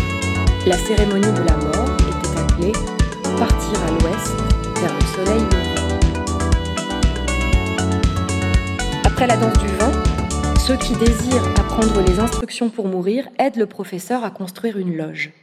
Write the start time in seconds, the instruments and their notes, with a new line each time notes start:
Already playing: analog synth bass F#2, tine electric piano F#3 A3 C#4 E4 A4, violin section B4 B5, tenor saxophone C#5
0.10 clean electric guitar C#5, closed hi-hat
0.21 analog synth bass F#2, tenor saxophone C#5, open hi-hat
0.35 analog synth bass F#2, clean electric guitar F#4, closed hi-hat
0.46 clean electric guitar F#4, tenor saxophone B4, kick, closed hi-hat
0.60 closed hi-hat
0.72 analog synth bass F#1, clean electric guitar F#5, open hi-hat
0.85 clean electric guitar A4, closed hi-hat
0.98 clean electric guitar F#5, kick, snare, closed hi-hat
1.11 cross-stick, closed hi-hat
1.22 analog synth bass B2, tine electric piano F#3 A3 C#4 E4 A4, clean electric guitar E4, tenor saxophone A4, open hi-hat
1.36 clean electric guitar F#4, closed hi-hat
1.47 analog synth bass D2, tine electric piano F#3 A3 D4 F#4 A4, clean electric guitar D4, kick, closed hi-hat
1.61 closed hi-hat
1.73 analog synth bass D2, clean electric guitar D5, open hi-hat
1.86 clean electric guitar F#4, closed hi-hat
1.99 analog synth bass D2, clean electric guitar D3, kick, snare, closed hi-hat
2.11 clean electric guitar A4, closed hi-hat
2.24 analog synth bass D2, cross-stick, open hi-hat
2.37 analog synth bass D2, clean electric guitar D4, open hi-hat
2.49 clean electric guitar D4, kick, closed hi-hat
2.62 closed hi-hat
2.74 analog synth bass D1, clean electric guitar D5, snare, open hi-hat
2.87 clean electric guitar F#4, closed hi-hat
2.99 clean electric guitar D5, kick, snare, closed hi-hat
3.12 cross-stick, closed hi-hat
3.24 analog synth bass F#2, tine electric piano F#3 A3 D4 F#4 A4, clean electric guitar C#4, tenor saxophone G4, open hi-hat
3.37 clean electric guitar D4, closed hi-hat
3.48 analog synth bass A1, tine electric piano D3 G3 B3 E4 A4, clean electric guitar A3, kick, closed hi-hat
3.63 closed hi-hat
3.75 analog synth bass A1, tenor saxophone F#4, clean electric guitar A4, open hi-hat
3.88 clean electric guitar C#4, closed hi-hat
4.00 analog synth bass A1, clean electric guitar A2, tenor saxophone G4, kick, snare, closed hi-hat
4.13 clean electric guitar E4, closed hi-hat
4.25 analog synth bass A1, tenor saxophone A4, cross-stick, open hi-hat
4.38 analog synth bass A1, clean electric guitar A3, closed hi-hat
4.50 clean electric guitar A3, kick, closed hi-hat
4.64 closed hi-hat
4.76 analog synth bass A2, tenor saxophone G4, clean electric guitar A4, open hi-hat
4.89 clean electric guitar C#4, closed hi-hat
5.01 clean electric guitar A4, kick, snare, closed hi-hat
5.14 cross-stick, closed hi-hat
5.25 analog synth bass D2, tine electric piano G3 B3 D4 E4 A4, clean electric guitar G3, tenor saxophone A4, open hi-hat
5.39 clean electric guitar A3, closed hi-hat
5.50 analog synth bass E2, tine electric piano G3 B3 D4 E4 F#5, clean electric guitar E4, tenor saxophone B4, kick, closed hi-hat
5.64 closed hi-hat
5.76 analog synth bass E2, clean electric guitar E5, open hi-hat
5.89 clean electric guitar G4, closed hi-hat
6.02 analog synth bass E2, clean electric guitar E3, kick, snare, closed hi-hat
6.15 clean electric guitar B4, closed hi-hat
6.27 analog synth bass E2, tenor saxophone D5, open hi-hat
6.40 analog synth bass E2, clean electric guitar E4, open hi-hat
6.52 clean electric guitar E4, tenor saxophone B4, kick, closed hi-hat
6.65 closed hi-hat
6.77 clean electric guitar E5, snare, open hi-hat
6.89 analog synth bass B1, tine electric piano G3 B3 D4 E4 F#5, clean electric guitar G4, closed hi-hat
7.03 analog synth bass B1, clean electric guitar E5, kick, snare, closed hi-hat
7.16 cross-stick, closed hi-hat
7.27 clean electric guitar D4, tenor saxophone C#5, open hi-hat
7.41 clean electric guitar E4, closed hi-hat
7.52 analog synth bass F#2, tine electric piano F#3 A3 C#4 E4 A4, clean electric guitar F#4, violin section F#4 F#5, kick, closed hi-hat
7.66 closed hi-hat
7.78 analog synth bass F#2, tenor saxophone E5, clean electric guitar F#5, open hi-hat
7.91 clean electric guitar A4, closed hi-hat
8.03 analog synth bass F#2, clean electric guitar F#3, tenor saxophone E5, kick, snare, closed hi-hat
8.16 clean electric guitar C#5, closed hi-hat, low conga
8.28 analog synth bass F#2, tenor saxophone C#5, cross-stick, open hi-hat
8.42 analog synth bass F#2, clean electric guitar F#4, closed hi-hat, high conga
8.54 clean electric guitar F#4, kick, closed hi-hat
8.67 closed hi-hat
8.79 analog synth bass F#1, tenor saxophone B4, clean electric guitar F#5, open hi-hat
8.92 clean electric guitar A4, closed hi-hat, high conga
9.04 tenor saxophone A4, clean electric guitar F#5, kick, snare, closed hi-hat
9.17 cross-stick, closed hi-hat, high conga, low conga
9.29 analog synth bass B2, tine electric piano F#3 A3 C#4 E4 A4, clean electric guitar E4, tenor saxophone A4, open hi-hat
9.43 clean electric guitar F#4, closed hi-hat
9.54 analog synth bass D2, tine electric piano F#3 A3 D4 F#4 A4, clean electric guitar D4, kick, closed hi-hat
9.68 closed hi-hat
9.80 analog synth bass D2, tenor saxophone A4, clean electric guitar D5, open hi-hat
9.93 clean electric guitar F#4, closed hi-hat
10.05 analog synth bass D2, clean electric guitar D3, kick, snare, closed hi-hat
10.18 clean electric guitar A4, closed hi-hat, low conga
10.30 analog synth bass D2, tenor saxophone D5, open hi-hat
10.43 analog synth bass D2, clean electric guitar D4, open hi-hat, high conga
10.56 clean electric guitar D4, kick, closed hi-hat
10.69 closed hi-hat
10.81 analog synth bass D1, clean electric guitar D5, snare, open hi-hat
10.94 clean electric guitar F#4, closed hi-hat, high conga
11.06 clean electric guitar D5, kick, snare, closed hi-hat
11.19 cross-stick, closed hi-hat, high conga, low conga
11.31 analog synth bass F#2, tine electric piano F#3 A3 D4 F#4 A4, clean electric guitar C#4, tenor saxophone D5, open hi-hat
11.44 clean electric guitar D4, closed hi-hat, high conga
11.56 analog synth bass A1, tine electric piano D3 G3 B3 E4 A4, clean electric guitar A3, kick, closed hi-hat
11.70 closed hi-hat
11.81 analog synth bass A1, clean electric guitar A4, tenor saxophone E5, open hi-hat
11.95 clean electric guitar C#4, closed hi-hat
12.07 analog synth bass A1, clean electric guitar A2, tenor saxophone E5, kick, snare, closed hi-hat
12.20 clean electric guitar E4, closed hi-hat, low conga
12.32 analog synth bass A1, tenor saxophone D5, cross-stick, open hi-hat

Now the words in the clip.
La cérémonie de la mort était appelée partir à l'ouest vers le soleil levant. Après la danse du vin, ceux qui désirent apprendre les instructions pour mourir aident le professeur à construire une loge